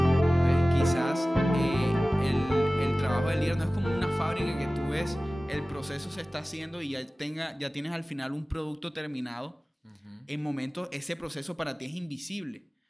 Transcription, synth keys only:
0.03 0.75 F3 medium
0.03 0.75 C4 medium
0.03 0.76 A4 medium
0.03 0.75 E5 medium
0.79 1.31 F3 medium
0.79 1.31 C4 medium
0.79 1.31 E4 medium
0.79 1.32 A4 medium
1.34 1.89 F3 loud
1.34 1.89 C4 medium
1.34 1.89 E4 medium
1.34 1.89 A4 loud
1.93 2.45 G3 medium
1.93 2.45 A#3 medium
1.93 2.45 F4 medium
1.93 2.45 A4 medium
2.48 3.03 G3 medium
2.48 3.03 A#3 medium
2.48 3.03 F4 medium
2.48 3.03 A4 loud
3.07 3.79 G3 medium
3.07 3.79 A#3 medium
3.07 3.79 F4 medium
3.07 3.79 A4 medium
3.83 4.35 G3 medium
3.83 4.35 A#3 medium
3.83 4.35 F4 medium
3.83 4.36 A4 medium
4.38 4.92 G3 medium
4.38 4.93 A#3 medium
4.38 4.93 F4 medium
4.38 4.93 A4 loud
4.97 5.49 G3 medium
4.97 5.49 A#3 medium
4.97 5.49 F4 medium
4.97 5.49 A4 medium
5.52 6.06 G3 medium
5.52 6.07 A#3 medium
5.52 6.07 F4 medium
5.52 6.07 A4 loud
6.11 6.83 G3 medium
6.11 6.83 A#3 medium
6.11 6.83 F4 medium
6.11 6.83 A4 medium
6.87 7.39 G3 medium
6.87 7.39 A#3 medium
6.87 7.39 F4 medium
6.87 7.39 A4 medium
7.43 7.97 G3 loud
7.43 7.97 A#3 medium
7.43 7.97 F4 medium
7.43 7.97 A4 loud
8.01 8.53 G3 medium
8.01 8.53 A#3 medium
8.01 8.53 F4 medium
8.01 8.53 A4 medium

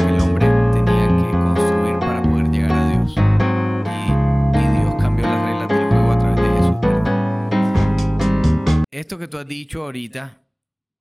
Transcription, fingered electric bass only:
0.00 0.37 F2 medium
0.41 1.06 A#1 medium
1.10 1.20 F2 medium
1.33 1.54 F2 medium
2.24 2.89 D#2 medium
2.94 3.04 A#1 loud
3.17 3.38 G#1 medium
4.08 4.73 C#2 medium
4.77 4.87 G#1 loud
4.98 5.20 G#1 medium
5.91 6.56 A#1 medium
6.59 6.70 F2 medium
6.83 7.04 A1 medium
7.75 8.40 G#1 medium
8.44 8.54 D#2 medium
8.67 8.85 D#2 medium

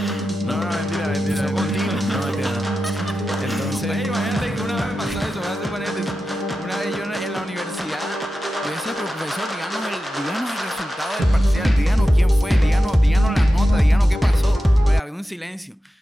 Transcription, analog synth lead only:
0.08 0.10 G3 medium
0.19 0.21 G3 medium
0.29 0.32 F3 medium
0.41 0.44 G3 medium
0.51 0.57 G#3 medium
0.62 0.64 G3 medium
0.72 0.74 G3 medium
0.83 0.85 F3 medium
0.93 0.97 G3 medium
1.05 1.10 G#3 loud
1.15 1.17 G3 medium
1.26 1.28 G3 medium
1.36 1.39 F3 medium
1.48 1.51 G3 medium
1.58 1.64 G#3 loud
1.69 1.71 G3 medium
1.79 1.82 G3 medium
1.91 1.93 F3 medium
2.01 2.05 G3 medium
2.12 2.17 G#3 loud
2.22 2.24 G3 medium
2.33 2.35 G3 medium
2.43 2.46 F3 medium
2.55 2.58 G3 medium
2.65 2.71 G#3 loud
2.76 2.78 G3 medium
2.86 2.89 G3 medium
2.98 3.00 F3 medium
3.08 3.12 G3 medium
3.19 3.24 G#3 loud
3.29 3.32 G3 medium
3.40 3.43 G3 medium
3.51 3.53 F3 medium
3.62 3.65 G3 medium
3.72 3.78 G#3 loud
3.83 3.85 G3 medium
3.93 3.96 G3 medium
4.05 4.07 F3 medium
4.15 4.19 G3 medium
4.26 4.31 G#3 loud
4.36 4.39 G3 medium
4.48 4.50 F3 medium
4.58 4.62 G3 medium
4.69 4.74 G3 loud
4.79 4.82 G3 medium
4.90 4.93 G3 medium
5.01 5.03 F3 medium
5.12 5.15 G3 medium
5.22 5.24 G3 medium
5.33 5.35 F3 medium
5.43 5.47 G3 medium
5.55 5.60 G3 medium
5.65 5.67 G3 medium
5.76 5.78 G3 medium
5.86 5.89 F3 medium
5.98 6.01 G3 medium
6.08 6.10 G3 medium
6.19 6.21 F3 medium
6.29 6.33 G3 medium
6.40 6.46 G3 loud
6.50 6.53 G3 medium
6.62 6.64 G3 medium
6.72 6.74 F3 medium
6.83 6.87 G3 medium
6.93 6.96 G3 medium
7.05 7.07 F3 medium
7.15 7.19 G3 medium
7.26 7.31 G3 loud
7.36 7.39 G3 medium
7.48 7.50 G3 medium
7.58 7.60 F3 medium
7.69 7.73 G3 medium
7.79 7.82 G3 medium
7.90 7.93 F3 medium
8.01 8.05 G3 medium
8.12 8.17 G3 loud
8.22 8.24 G3 medium
8.33 8.35 F3 medium
8.43 8.47 G3 medium
8.55 8.60 G3 loud
8.65 8.67 G3 medium
8.76 8.78 F3 medium
8.86 8.90 G3 medium
8.98 9.03 G3 loud
9.08 9.10 G3 medium
9.19 9.21 F3 medium
9.29 9.33 G3 medium
9.40 9.46 G3 loud
9.51 9.53 G3 medium
9.62 9.64 F3 medium
9.72 9.74 G3 medium
9.83 9.85 F3 medium
9.93 9.96 G3 medium
10.05 10.07 F3 medium
10.15 10.17 G3 medium
10.26 10.28 F3 medium
10.36 10.39 G3 medium
10.48 10.50 F3 medium
10.58 10.60 G3 medium
10.69 10.71 F3 medium
10.79 10.82 G3 medium
10.90 10.93 F3 medium
11.01 11.03 G3 medium
11.12 11.14 F3 medium
11.22 11.24 G3 medium
11.33 11.35 F3 medium
11.43 11.47 G3 medium
11.55 11.60 G#3 loud
11.65 11.67 G3 medium
11.76 11.78 G3 medium
11.86 11.89 F3 medium
11.98 12.01 G3 medium
12.08 12.14 G#3 loud
12.19 12.21 G3 medium
12.29 12.32 G3 medium
12.40 12.43 F3 medium
12.51 12.55 G3 medium
12.62 12.67 G#3 loud
12.72 12.74 G3 medium
12.83 12.85 G3 medium
12.93 12.96 F3 medium
13.05 13.08 G3 medium
13.15 13.21 G#3 loud
13.26 13.28 G3 medium
13.36 13.39 G3 medium
13.48 13.50 F3 medium
13.58 13.62 G3 medium
13.69 13.74 G#3 loud
13.79 13.82 G3 medium
13.91 13.93 G3 medium
14.01 14.03 F3 medium
14.12 14.15 G3 medium
14.22 14.28 G#3 loud
14.33 14.35 G3 medium
14.43 14.46 G3 medium
14.55 14.57 F3 medium
14.65 14.69 G3 medium
14.76 14.82 G#3 loud
14.86 14.89 G3 medium

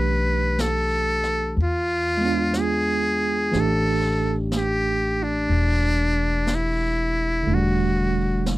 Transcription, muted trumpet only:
0.00 0.62 B4 medium
0.61 1.57 A4 medium
1.63 2.62 F4 medium
2.60 3.62 G#4 medium
3.60 4.37 A4 medium
4.57 5.25 G4 medium
5.23 6.56 D4 medium
6.55 7.56 E4 medium
7.54 8.49 F#4 medium

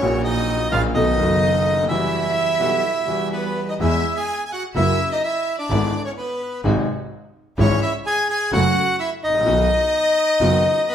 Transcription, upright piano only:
0.00 0.69 A#1 medium
0.00 0.69 A#2 medium
0.00 0.68 C#3 medium
0.00 0.68 F#3 medium
0.00 0.69 A#3 medium
0.04 0.70 F#4 medium
0.72 0.91 A#1 medium
0.72 0.91 A#2 medium
0.72 0.91 C#3 medium
0.72 0.91 F#3 medium
0.72 0.91 A#3 medium
0.72 0.92 F#4 medium
0.95 1.15 B1 medium
0.95 1.15 B2 medium
0.95 1.15 D#3 medium
0.95 1.15 A3 medium
0.95 1.15 B3 medium
0.95 1.15 F#4 medium
1.17 1.86 F#1 medium
1.17 1.86 F#2 medium
1.17 1.85 D#3 medium
1.17 1.85 A3 medium
1.17 1.86 B3 medium
1.17 1.87 F#4 medium
1.72 1.77 C#2 soft
1.77 1.83 D2 medium
1.83 1.89 D#2 medium
1.87 2.56 E2 medium
1.87 2.56 E3 medium
1.87 2.56 G3 medium
1.87 2.57 B3 medium
1.87 2.57 F#4 medium
2.59 2.80 B1 medium
2.59 2.80 B2 medium
2.59 2.80 E3 medium
2.59 2.80 G3 medium
2.59 2.80 B3 medium
2.59 2.80 F#4 medium
3.06 3.77 E2 medium
3.06 3.07 E3 medium
3.06 3.77 E3 medium
3.06 3.76 G3 soft
3.06 3.77 B3 soft
3.10 3.78 F#4 medium
3.80 4.00 E2 medium
3.80 4.00 E3 medium
3.80 4.00 G#3 medium
3.80 4.00 B3 medium
3.80 4.00 G#4 medium
4.76 4.96 F#2 medium
4.76 4.96 C#3 medium
4.76 4.96 F#3 medium
4.76 4.96 A#3 medium
4.76 4.96 E4 medium
5.70 5.90 G#1 medium
5.70 5.90 G#2 medium
5.70 5.90 D3 medium
5.70 5.90 G#3 medium
5.70 5.90 B3 medium
5.70 5.90 E4 medium
6.64 6.84 G#1 medium
6.64 6.84 G#2 medium
6.64 6.84 C3 medium
6.64 6.84 F#3 medium
6.64 6.84 G#3 medium
6.64 6.84 D#4 medium
7.58 7.78 G#1 medium
7.58 7.78 G#2 medium
7.58 7.78 C#3 medium
7.58 7.78 E3 medium
7.58 7.78 G#3 medium
7.58 7.78 E4 medium
8.52 8.72 F#2 medium
8.52 8.72 C#3 medium
8.52 8.72 F#3 medium
8.52 8.72 A3 medium
8.52 8.72 F#4 medium
9.29 9.35 G#1 soft
9.35 9.41 A1 medium
9.41 9.47 A#1 medium
9.46 9.66 B1 medium
9.46 9.66 B2 medium
9.46 9.66 D#3 medium
9.46 9.66 F#3 medium
9.46 9.66 B3 medium
9.46 9.66 F#4 medium
10.40 10.61 F#1 medium
10.40 10.61 F#2 medium
10.40 10.61 D#3 medium
10.40 10.61 F#3 medium
10.40 10.61 B3 medium
10.40 10.61 F#4 medium

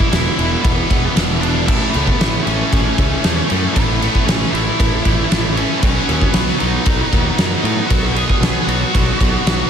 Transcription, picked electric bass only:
0.12 0.28 E1 medium
0.38 0.54 E1 medium
0.65 0.80 E1 medium
0.90 1.06 E1 medium
1.16 1.68 E1 loud
1.68 1.83 A1 medium
1.95 2.10 C#2 loud
2.20 2.36 A1 medium
2.46 2.62 A1 medium
2.73 2.88 A1 medium
2.98 3.14 C#2 medium
3.25 3.40 E2 medium
3.51 3.66 F#2 medium
3.76 4.07 A1 medium
4.27 4.43 A1 medium
4.52 4.68 A1 medium
4.80 4.95 A1 medium
5.06 5.21 A1 medium
5.32 5.63 A1 medium
5.83 5.98 B1 medium
6.09 6.24 D#2 medium
6.35 6.50 B1 medium
6.61 6.77 B1 medium
6.86 7.02 B1 medium
7.13 7.28 D#2 medium
7.39 7.54 F#2 medium
7.63 7.79 A2 medium
7.91 8.22 B1 medium
8.41 8.57 B1 medium
8.67 8.83 B1 medium
8.95 9.10 B1 medium
9.21 9.36 B1 medium
9.46 9.62 B1 medium

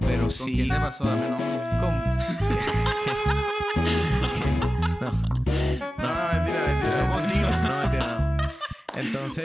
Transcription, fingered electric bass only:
0.01 0.27 A1 loud
0.54 0.66 B1 loud
0.69 0.83 A1 loud
1.03 1.17 A2 medium
1.72 1.97 A1 medium
2.06 2.19 B1 medium
2.40 2.53 G#1 medium
2.74 2.88 A1 loud
3.26 3.38 C#2 medium
3.60 muted fingered electric bass stroke soft
3.76 4.02 E2 medium
4.10 4.24 B1 loud
4.45 4.58 C#2 medium
4.62 4.74 B1 medium
4.78 4.92 E2 medium
5.12 5.30 A1 medium
5.30 5.43 B1 loud
5.46 5.72 C#2 loud
5.98 muted fingered electric bass stroke soft
6.15 muted fingered electric bass stroke soft
6.33 6.45 E2 medium
6.67 6.79 C#2 medium
6.83 muted fingered electric bass stroke soft
7.01 7.13 B1 medium
7.35 7.47 C#2 loud
7.51 7.64 E2 medium
7.85 7.99 B1 medium
8.19 8.44 C#2 loud

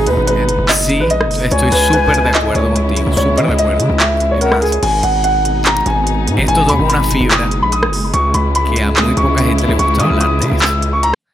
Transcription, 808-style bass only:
0.07 0.17 D#2 loud
0.17 0.50 G#1 loud
0.48 0.58 F#1 loud
0.58 1.01 F#1 loud
1.00 1.27 A#1 loud
1.26 1.50 F#1 loud
1.52 1.71 C#2 loud
1.72 2.52 C#2 loud
2.55 3.05 C#2 loud
3.07 3.17 C#2 loud
3.17 3.39 C#2 loud
3.38 3.48 E3 loud
3.48 3.81 C#2 loud
3.79 3.89 C#3 loud
3.90 4.79 C#2 loud
4.83 5.03 G#1 loud
5.04 5.83 G#1 loud
5.86 6.29 G#1 loud
6.27 6.37 G#2 loud
6.38 6.48 G#1 loud
6.48 6.70 G#1 loud
6.69 6.79 D#2 loud
6.79 7.12 G#1 loud
7.10 7.20 F#1 loud
7.21 7.64 F#1 loud
7.62 7.89 A#1 loud
7.88 8.12 F#1 loud
8.14 8.34 C#2 loud
8.34 9.14 C#2 loud
9.17 9.67 C#2 loud
9.69 9.79 C#2 loud
9.79 10.01 C#2 loud
10.00 10.09 E3 loud
10.10 10.43 C#2 loud
10.41 10.51 C#3 loud
10.52 11.15 C#2 loud

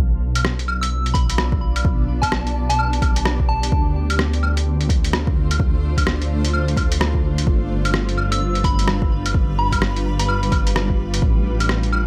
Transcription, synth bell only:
0.81 1.06 E6 medium
1.14 1.39 B5 medium
2.22 2.47 A5 medium
2.69 2.94 A5 medium
3.49 3.78 A5 medium
8.32 8.56 E6 medium
8.65 8.89 B5 medium
9.59 9.83 B5 medium
10.19 10.52 B5 medium

